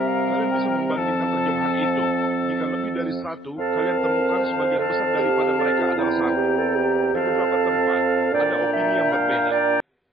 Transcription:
Already playing: bassoon C3, french horn G3, clarinet C4, oboe A#4
0.06 flute F5
0.51 flute G5
0.95 bassoon F2, french horn F3, clarinet C4, oboe A4, flute A5
3.58 bassoon F2, french horn C4, clarinet A4, oboe F5, flute A5
3.98 clarinet A#4
4.39 clarinet C5
4.79 french horn C4, clarinet A4, oboe F5, flute A5
5.19 clarinet G4
5.59 clarinet A4
5.79 clarinet F4
5.97 bassoon E2, french horn C4, clarinet E4, oboe G5, flute A#5
6.36 clarinet G4
6.58 clarinet A4
6.76 clarinet G4
7.14 bassoon F2, french horn C4, clarinet A4, oboe F5, flute A5
8.33 bassoon A#2, french horn D4, clarinet D5, oboe G5, flute A#5
8.73 clarinet E5
9.12 clarinet F5
9.51 french horn D4, clarinet D5, oboe G5, flute A#5

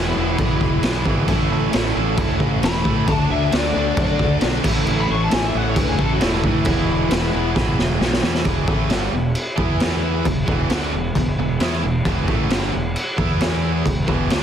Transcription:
Already playing: fingered electric bass E1, overdriven electric guitar E2 B2 E3, distorted electric guitar E3 G#3 B3 E4, lead electric guitar E4, tonewheel organ G#4 E5 B5
0.16 fingered electric bass E1, overdriven electric guitar E2 B2, distorted electric guitar E3 G#3 B3 E4
0.38 fingered electric bass A1, distorted electric guitar E3 G#3 B3 E4, kick, crash
0.61 fingered electric bass E1, kick
0.83 fingered electric bass B1, overdriven electric guitar E2 B2, distorted electric guitar E3 G#3 B3 E4, snare, crash
1.05 fingered electric bass G#1, overdriven electric guitar E2 B2, distorted electric guitar E3 G#3 B3 E4, kick
1.27 fingered electric bass A1, distorted electric guitar A2 E3 A3 C#4 E4, tonewheel organ A4 E5 C#6, kick, crash
1.52 fingered electric bass A1
1.71 fingered electric bass A1, distorted electric guitar A2 E3 A3 C#4 E4, snare, crash
1.95 fingered electric bass A1, distorted electric guitar A2 E3 A3 C#4 E4
2.16 fingered electric bass D2, distorted electric guitar A2 E3 A3 C#4 E4, kick, crash
2.40 fingered electric bass A1, kick
2.62 fingered electric bass E1, distorted electric guitar A2 E3 A3 C#4 E4, lead electric guitar B5, snare, crash
2.84 distorted electric guitar A2 E3 A3 C#4 E4, fingered electric bass A2, kick
2.88 overdriven electric guitar A2
3.07 fingered electric bass D2, distorted electric guitar D3 A3 D4 F#4, tonewheel organ A4 F#5 D6, lead electric guitar A5, kick, crash
3.31 fingered electric bass D2, lead electric guitar E5
3.52 fingered electric bass D2, distorted electric guitar D3 A3 D4 F#4, snare, crash
3.56 lead electric guitar D5
3.74 fingered electric bass D2, distorted electric guitar D3 A3 D4 F#4, lead electric guitar D5
3.96 fingered electric bass F#2, distorted electric guitar D3 A3 D4 F#4, kick, crash
4.02 lead electric guitar D5
4.19 fingered electric bass D2, kick
4.41 fingered electric bass B1, distorted electric guitar D3 A3 D4 F#4, snare, crash
4.62 fingered electric bass A1, distorted electric guitar A2 E3 A3 C#4 E4, kick, crash
4.66 overdriven electric guitar A3, tonewheel organ E5 C#6
4.85 fingered electric bass A1, distorted electric guitar A2 E3 A3 C#4 E4, crash
5.01 lead electric guitar B5
5.10 fingered electric bass A1, lead electric guitar C#6
5.23 lead electric guitar A5
5.29 fingered electric bass A1, distorted electric guitar A2 E3 A3 C#4 E4, snare, crash
5.34 lead electric guitar G#5
5.46 lead electric guitar E5
5.52 fingered electric bass A1, distorted electric guitar A2 E3 A3 C#4 E4
5.57 lead electric guitar F#5
5.69 lead electric guitar C#5
5.75 fingered electric bass D2, distorted electric guitar A2 E3 A3 C#4 E4, kick, crash
5.80 lead electric guitar B4
5.87 lead electric guitar G#4
5.99 fingered electric bass A1, overdriven electric guitar A2 E3 A3, lead electric guitar A4, kick
6.13 lead electric guitar F#4
6.20 fingered electric bass E1, distorted electric guitar A2 E3 A3 C#4 E4, snare, crash
6.24 lead electric guitar E4
6.42 distorted electric guitar A2 E3 A3 C#4 E4, fingered electric bass A2, kick
6.47 lead electric guitar E4
6.64 fingered electric bass E1, overdriven electric guitar E2 B2, distorted electric guitar E3 G#3 B3 E4, tonewheel organ G#4 B5, kick, crash
6.69 overdriven electric guitar E3, tonewheel organ E5
6.89 fingered electric bass E1
7.10 fingered electric bass E1, distorted electric guitar E3 G#3 B3 E4, snare, crash
7.31 fingered electric bass E1, distorted electric guitar E3 G#3 B3 E4
7.35 overdriven electric guitar E2 B2
7.54 fingered electric bass A1, distorted electric guitar E3 G#3 B3 E4, kick, snare
7.79 fingered electric bass E1, snare
7.98 fingered electric bass B1, overdriven electric guitar E2, distorted electric guitar E3 G#3 B3 E4, snare
8.03 overdriven electric guitar B2 E3
8.13 snare
8.21 fingered electric bass E2, overdriven electric guitar B2, distorted electric guitar E3 G#3 B3 E4, snare
8.26 overdriven electric guitar E2
8.34 snare
8.44 fingered electric bass E1, distorted electric guitar E2 B2 E3, tonewheel organ E5 B5, kick, crash
8.48 tonewheel organ G#4
8.67 fingered electric bass A1, distorted electric guitar A2 E3 A3, kick
8.89 fingered electric bass G1, distorted electric guitar G2 D3 G3, snare, crash
9.12 fingered electric bass E1, distorted electric guitar E2 B2
9.35 crash
9.56 fingered electric bass E2, distorted electric guitar E3 B3 E4, kick
9.80 snare, crash
10.25 fingered electric bass E1, distorted electric guitar E2 B2, kick, crash
10.46 fingered electric bass E1, distorted electric guitar E2 B2 E3, kick
10.69 fingered electric bass D2, distorted electric guitar D3 A3 D4, snare, crash
10.93 fingered electric bass E1, distorted electric guitar E2 B2
11.15 fingered electric bass E1, distorted electric guitar E2 B2, kick, crash
11.38 fingered electric bass E1, distorted electric guitar E2 B2
11.60 fingered electric bass E2, distorted electric guitar E3 B3 E4, snare, crash
11.82 fingered electric bass E1, distorted electric guitar E2 B2
12.05 fingered electric bass E1, distorted electric guitar E2 B2 E3, tonewheel organ F#5, kick, crash
12.27 fingered electric bass A1, distorted electric guitar A2 E3 A3, kick
12.50 fingered electric bass G1, distorted electric guitar G2 D3 G3, snare, crash
12.73 fingered electric bass E1, distorted electric guitar E2 B2
12.96 crash
13.17 fingered electric bass E2, distorted electric guitar E3 B3 E4, kick
13.41 snare, crash
13.86 fingered electric bass E1, distorted electric guitar E2 B2, kick, crash
14.07 fingered electric bass E1, distorted electric guitar E2 B2 E3, kick
14.30 fingered electric bass D2, distorted electric guitar D3 A3 D4, snare, crash

